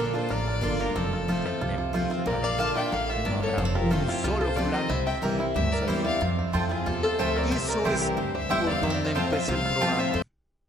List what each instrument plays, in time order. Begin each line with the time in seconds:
Already playing: steel-string acoustic guitar A#2 D3 A#3, five-string banjo A#3 D4 F4 A#4, fiddle A4
0.00 steel-string acoustic guitar D4 F4, resonator guitar played with a steel bar F4
0.14 five-string banjo D4, steel-string acoustic guitar D4 F4, resonator guitar played with a steel bar A4, fiddle C5
0.29 upright bass A1, steel-string acoustic guitar F2, five-string banjo F4, resonator guitar played with a steel bar A#4, fiddle D5
0.48 five-string banjo D4
0.61 upright bass G1, steel-string acoustic guitar D3 A#3 D4 F4, five-string banjo F4
0.79 five-string banjo A#3, steel-string acoustic guitar D4 F4, resonator guitar played with a steel bar G4, fiddle A#4
0.95 upright bass F1, steel-string acoustic guitar F2, five-string banjo C4, resonator guitar played with a steel bar F4, fiddle A4
1.13 five-string banjo F4
1.28 steel-string acoustic guitar F3 A3 C4 F4, five-string banjo F4
1.46 five-string banjo F4
1.60 upright bass C2, steel-string acoustic guitar C3, five-string banjo F4
1.78 five-string banjo F4
1.93 steel-string acoustic guitar F3 A3 C4 F4, five-string banjo F4
2.10 five-string banjo C4, steel-string acoustic guitar C4 F4
2.26 upright bass A#1, steel-string acoustic guitar A#2, five-string banjo A#3, resonator guitar played with a steel bar A#4, fiddle D5
2.42 five-string banjo A#4, resonator guitar played with a steel bar D5, fiddle F5
2.58 steel-string acoustic guitar D3 A#3 D4 F4, five-string banjo A#3, resonator guitar played with a steel bar F5, fiddle A5
2.75 steel-string acoustic guitar D4 F4, five-string banjo F4, resonator guitar played with a steel bar E5, fiddle G5
2.92 upright bass A1, steel-string acoustic guitar A3, five-string banjo A#3, resonator guitar played with a steel bar D5, fiddle F5
3.09 five-string banjo F4, resonator guitar played with a steel bar C5, fiddle E5
3.25 upright bass G1, steel-string acoustic guitar G2, five-string banjo D4, resonator guitar played with a steel bar A#4, fiddle D5
3.42 five-string banjo A#3, resonator guitar played with a steel bar A4, fiddle C#5
3.57 upright bass F1, steel-string acoustic guitar F2, five-string banjo A#3, resonator guitar played with a steel bar A4, fiddle C5
3.65 five-string banjo C4
3.75 five-string banjo F4, resonator guitar played with a steel bar G4, fiddle A#4
3.90 steel-string acoustic guitar F3 A3 C4 F4, resonator guitar played with a steel bar F4, five-string banjo F4, fiddle A4
4.08 steel-string acoustic guitar C4 F4, resonator guitar played with a steel bar E4, five-string banjo F4, fiddle G4
4.24 upright bass C2, steel-string acoustic guitar C3, five-string banjo F4, resonator guitar played with a steel bar F4, fiddle A4
4.41 five-string banjo F4, resonator guitar played with a steel bar A4, fiddle C5
4.56 steel-string acoustic guitar F3 A3 C4 F4, five-string banjo F4, resonator guitar played with a steel bar A4, fiddle D5
4.72 five-string banjo C4, steel-string acoustic guitar C4 F4, resonator guitar played with a steel bar A#4, fiddle D#5
4.89 upright bass C2, steel-string acoustic guitar C3, five-string banjo E4, resonator guitar played with a steel bar C5, fiddle E5
5.06 five-string banjo C4, resonator guitar played with a steel bar E5, fiddle G5
5.22 upright bass C2, steel-string acoustic guitar E3 G3 C4 E4, five-string banjo A#4
5.38 steel-string acoustic guitar C4 E4, five-string banjo E4
5.55 upright bass D2, steel-string acoustic guitar G2, five-string banjo G4, resonator guitar played with a steel bar C5, fiddle E5
5.72 resonator guitar played with a steel bar A#4, five-string banjo A#4, fiddle D5
5.87 upright bass E2, steel-string acoustic guitar E3 G3 C4 E4, five-string banjo E4, resonator guitar played with a steel bar G4, fiddle C5
6.04 five-string banjo C4, steel-string acoustic guitar C4 E4, resonator guitar played with a steel bar D5, fiddle F5
6.21 steel-string acoustic guitar F2, upright bass F2, five-string banjo F4
6.39 five-string banjo C4
6.53 upright bass F2, steel-string acoustic guitar F3 A3 C4 F4, mandolin C4 F4 C5 A5, five-string banjo F4
6.69 steel-string acoustic guitar C4 F4, resonator guitar played with a steel bar E4, five-string banjo F4, fiddle G#4
6.86 upright bass E2, steel-string acoustic guitar C3, resonator guitar played with a steel bar F4, five-string banjo F4, fiddle A4
7.03 five-string banjo F4, resonator guitar played with a steel bar A4, fiddle C5
7.19 upright bass D2, steel-string acoustic guitar F3 A3 C4 F4, mandolin C4 F4 C5 A5, five-string banjo F4, resonator guitar played with a steel bar C5, fiddle E5
7.36 five-string banjo C4, resonator guitar played with a steel bar A#4, fiddle D5
7.51 upright bass C2, steel-string acoustic guitar C3, five-string banjo C4, resonator guitar played with a steel bar C5, fiddle E5
7.68 resonator guitar played with a steel bar A#4, five-string banjo A#4, fiddle D5
7.84 upright bass C2, steel-string acoustic guitar E3 G3 C4 E4, mandolin C4 E4 C5 G5, five-string banjo C4, resonator guitar played with a steel bar G4, fiddle C5
8.01 resonator guitar played with a steel bar G4, five-string banjo G4, fiddle A#4
8.16 upright bass D2, steel-string acoustic guitar G2, five-string banjo C4, resonator guitar played with a steel bar G4, fiddle C5
8.35 five-string banjo G4, resonator guitar played with a steel bar C5, fiddle E5
8.49 upright bass E2, steel-string acoustic guitar E3 G3 C4 E4, mandolin C4 E4 C5 G5, five-string banjo E4, resonator guitar played with a steel bar E5, fiddle G5
8.67 five-string banjo C4, resonator guitar played with a steel bar D5, fiddle F5
8.82 upright bass F2, steel-string acoustic guitar F2, five-string banjo A#3, resonator guitar played with a steel bar C5, fiddle E5
8.90 five-string banjo C4, resonator guitar played with a steel bar A#4
8.94 fiddle D5
9.00 five-string banjo F4
9.05 resonator guitar played with a steel bar C5, fiddle E5
9.15 steel-string acoustic guitar F3 A3 C4 F4, mandolin C4 F4 C5 A5, five-string banjo C4, resonator guitar played with a steel bar C5, fiddle F5
9.31 steel-string acoustic guitar C4 F4, five-string banjo F4, resonator guitar played with a steel bar C5, fiddle E5
9.48 upright bass C2, steel-string acoustic guitar C3, five-string banjo C4, resonator guitar played with a steel bar C5, fiddle F5
9.65 five-string banjo F4
9.81 steel-string acoustic guitar F3 A3 C4 F4, mandolin C4 F4 C5 A5, five-string banjo F4
9.97 five-string banjo C4, steel-string acoustic guitar C4 F4, resonator guitar played with a steel bar C5, fiddle E5
10.13 steel-string acoustic guitar F2, upright bass F2, five-string banjo C4, resonator guitar played with a steel bar A4, fiddle C5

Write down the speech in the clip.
Si no lo entendemos desde el alma, no habrá un solo fulano que nos ayude. Eso es por donde empecé el programa,